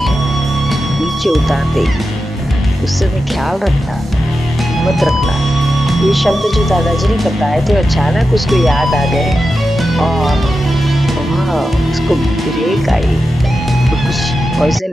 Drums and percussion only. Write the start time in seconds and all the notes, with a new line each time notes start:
0.07 kick, open hi-hat
0.44 open hi-hat
0.71 snare, open hi-hat
1.09 open hi-hat
1.35 kick, open hi-hat
1.72 open hi-hat
1.86 kick, snare
1.99 snare, open hi-hat
2.37 open hi-hat
2.51 kick
2.64 kick, open hi-hat
3.02 kick, open hi-hat
3.29 snare, open hi-hat
3.66 kick, open hi-hat
3.81 snare
3.93 open hi-hat
4.12 kick
4.31 open hi-hat
4.58 snare, open hi-hat
4.97 snare
5.09 floor tom
5.23 kick, splash, crash
5.61 open hi-hat
5.88 snare, open hi-hat
6.26 open hi-hat
6.40 snare
6.53 kick, open hi-hat
6.91 open hi-hat
7.05 kick
7.18 snare, open hi-hat
7.57 open hi-hat
7.70 kick
7.83 kick, open hi-hat
8.21 kick, open hi-hat
8.48 snare, open hi-hat
8.67 kick
8.86 open hi-hat
9.00 snare
9.13 open hi-hat
9.32 kick
9.51 open hi-hat
9.66 snare
9.78 snare, open hi-hat
10.16 open hi-hat
10.29 kick
10.43 kick, open hi-hat
10.81 open hi-hat
11.08 snare, open hi-hat
11.46 open hi-hat
11.60 snare
11.73 kick, open hi-hat
12.11 open hi-hat
12.24 kick, snare
12.38 snare, open hi-hat
12.76 open hi-hat
12.89 kick
13.03 kick, open hi-hat
13.40 kick, open hi-hat
13.67 snare, open hi-hat
13.87 kick
14.05 open hi-hat
14.20 snare
14.33 high tom
14.52 snare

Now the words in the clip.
है, नीचे उतार देगी। उस समय ख्याल रखना, हिम्मत रखना। ये शब्द जो दादाजी ने बताए थे, अचानक उसको याद आ गए और वह उसको ब्रेक आई। वो कुछ पॉइजन